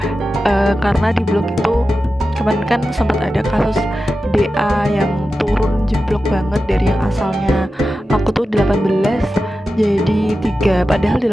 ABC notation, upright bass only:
X:1
M:4/4
L:1/8
Q:1/4=193
K:Fdor
V:1 name="Upright bass" clef=bass
G,,,3 C,,3 F,,2- | F,,3 C,,3 D,,2- | D,,3 D,,3 G,,,2- | G,,,3 D,,3 D,,2- |
D,,3 G,,,3 C,,2- | C,,3 =A,,,3 D,,2 | D,, z D,, z G,,, z2 G,,, | z3 G,,3 F,,2- |
F,,3 B,,,3 E,,2 |]